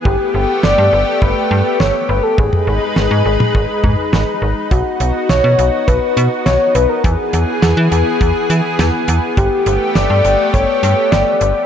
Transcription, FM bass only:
0.05 0.17 G1 loud
0.34 0.46 G1 medium
0.64 0.75 G1 loud
0.78 0.90 G2 medium
0.93 1.04 G1 medium
1.22 1.33 G1 loud
1.51 1.62 G2 loud
1.80 1.91 G1 loud
2.09 2.21 G1 loud
2.38 2.50 G#1 loud
2.67 2.79 G#1 medium
2.96 3.08 G#1 loud
3.11 3.23 G#2 loud
3.25 3.37 G#1 medium
3.55 3.66 G#1 loud
3.84 3.95 G#2 medium
4.13 4.24 G#1 loud
4.42 4.54 G#1 medium
4.71 4.83 B1 loud
5.00 5.12 B1 medium
5.29 5.41 B1 loud
5.44 5.56 B2 medium
5.58 5.70 B1 loud
5.88 5.99 B1 loud
6.17 6.28 B2 loud
6.46 6.57 B1 loud
6.75 6.87 B1 loud
7.04 7.16 E2 loud
7.33 7.45 E2 medium
7.62 7.74 E2 loud
7.77 7.89 E3 loud
7.92 8.03 E2 medium
8.21 8.32 E2 loud
8.50 8.61 E3 loud
8.79 8.91 E2 loud
9.08 9.20 E2 loud
9.37 9.49 G1 loud
9.66 9.78 G1 loud
9.95 10.07 G1 loud
10.10 10.22 G2 medium
10.25 10.36 G1 medium
10.54 10.65 G1 loud
10.83 10.94 G2 loud
11.12 11.24 G1 loud
11.41 11.53 G1 loud

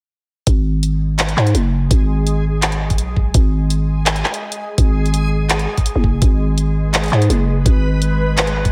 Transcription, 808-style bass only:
0.47 1.36 G#1 medium
1.37 1.54 G#2 medium
1.55 1.90 F#1 medium
1.91 3.00 G#1 loud
2.98 3.33 B1 medium
3.34 4.23 G#1 loud
4.78 5.67 G#1 loud
5.96 6.21 F#1 loud
6.22 7.11 G#1 loud
7.12 7.28 G#2 medium
7.30 7.65 F#1 medium
7.66 8.71 G#1 medium

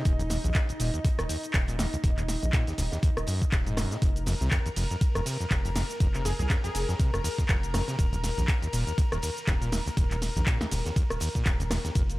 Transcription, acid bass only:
0.05 0.13 D#2 medium
0.19 0.23 C#2 loud
0.30 0.38 D#2 medium
0.44 0.50 D#2 medium
0.69 0.73 D#1 medium
0.80 0.91 A#2 medium
0.94 1.00 D#2 medium
1.04 1.09 C#2 loud
1.19 1.24 D#2 medium
1.29 1.37 D#2 medium
1.54 1.59 D#1 medium
1.68 1.77 A#2 medium
1.79 1.87 D#2 medium
1.93 1.97 C#2 loud
2.04 2.11 D#2 medium
2.18 2.24 D#2 medium
2.42 2.46 D#1 medium
2.53 2.65 A#2 medium
2.67 2.73 D#2 medium
2.78 2.83 C#2 loud
2.92 2.98 D#2 medium
3.03 3.11 D#2 medium
3.28 3.43 F#2 loud
3.42 3.45 D#2 medium
3.66 3.79 G#2 medium
3.77 3.93 F#2 medium
3.91 3.97 A#2 loud
4.02 4.10 F2 medium
4.27 4.35 F2 loud
4.41 4.50 C3 medium
4.52 4.59 F2 medium
4.66 4.69 D#2 loud
4.76 4.84 F2 medium
4.91 4.96 F2 medium
5.15 5.21 F2 loud
5.26 5.38 C3 medium
5.40 5.46 F2 medium
5.51 5.55 D#2 loud
5.65 5.71 F2 medium
5.76 5.83 F2 medium
6.00 6.08 F2 loud
6.14 6.23 C3 medium
6.25 6.33 F2 medium
6.39 6.43 D#2 loud
6.50 6.58 F2 medium
6.64 6.70 F2 medium
6.89 6.95 F2 loud
7.00 7.11 C3 medium
7.14 7.19 F2 medium
7.24 7.29 D#2 loud
7.38 7.44 F2 medium
7.49 7.57 F2 medium
7.74 7.82 F2 loud
7.88 7.97 C3 medium
7.99 8.06 D#2 medium
8.13 8.16 C#2 loud
8.23 8.31 D#2 medium
8.37 8.43 D#2 medium
8.62 8.68 D#2 loud
8.73 8.85 A#2 medium
8.87 8.93 D#2 medium
8.98 9.03 C#2 loud
9.12 9.18 D#2 medium
9.23 9.30 D#2 medium
9.47 9.55 D#2 loud
9.62 9.70 A#2 medium
9.72 9.80 D#2 medium
9.86 9.90 C#2 loud
9.97 10.05 D#2 medium
10.11 10.17 D#2 medium
10.36 10.42 D#2 loud
10.47 10.58 A#2 medium
10.61 10.67 D#2 medium
10.71 10.76 C#2 loud
10.85 10.91 D#2 medium
10.96 11.04 D#2 medium
11.21 11.29 D#2 loud
11.35 11.44 A#2 medium
11.46 11.54 D#2 medium
11.60 11.63 C#2 loud
11.70 11.78 D#2 medium
11.85 11.91 D#2 medium
11.95 12.03 F2 medium

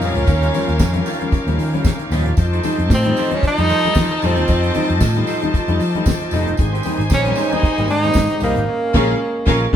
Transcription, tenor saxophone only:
0.04 1.08 C#4 medium
2.94 3.36 C4 loud
3.34 3.45 C#4 loud
3.47 4.28 D#4 loud
4.26 5.29 C4 medium
7.14 7.56 C#4 loud
7.54 7.90 D#4 loud
7.90 8.39 D#4 loud
8.44 9.75 A#3 loud

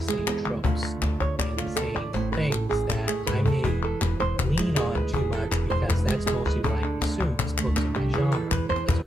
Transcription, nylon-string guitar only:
0.00 0.62 E3 medium
0.08 0.62 G#3 medium
0.08 0.27 G#4 medium
0.28 0.64 B3 soft
0.64 2.12 D3 medium
0.64 1.57 A3 medium
0.64 1.56 F4 medium
0.64 1.75 A4 soft
1.20 1.38 C#5 loud
1.39 1.58 D5 medium
1.57 2.12 A3 medium
1.57 1.76 F4 medium
1.76 1.95 A4 medium
1.94 2.13 D5 loud
2.13 3.62 A2 medium
2.13 2.32 C5 medium
2.32 2.50 B4 loud
2.50 2.69 A4 medium
2.69 2.89 G#4 medium
2.89 3.06 A4 medium
3.07 3.62 A3 medium
3.07 3.26 G#4 medium
3.26 3.45 B4 loud
3.46 3.65 A4 medium
3.64 5.12 E3 medium
3.64 3.83 G#4 medium
3.84 4.02 A4 medium
4.03 4.20 B4 medium
4.20 4.39 C5 loud
4.40 4.58 B4 medium
4.58 5.12 G#3 medium
4.58 4.77 E4 medium
4.77 4.95 G#4 medium
4.95 5.14 B4 loud
5.14 6.62 E3 medium
5.14 5.32 G#4 medium
5.32 5.51 A4 loud
5.52 5.70 B4 medium
5.70 5.88 C5 loud
5.89 6.08 B4 medium
6.07 6.62 G#3 medium
6.07 6.26 E4 medium
6.26 6.45 G#4 medium
6.46 6.64 B4 loud
6.64 8.12 D3 medium
6.64 7.77 A4 medium
6.84 7.21 D4 medium
7.22 7.76 D4 medium
7.58 8.12 A3 medium
7.78 8.12 D4 medium
7.96 8.14 G4 loud
8.14 9.03 E3 medium
8.14 8.32 G#4 medium
8.32 8.51 A4 loud
8.51 8.69 B4 loud
8.69 8.87 C5 loud
8.88 9.03 B4 loud

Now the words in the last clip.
same tropes and the same things that I may lean on too much because that's mostly what I consume is books in my genre as a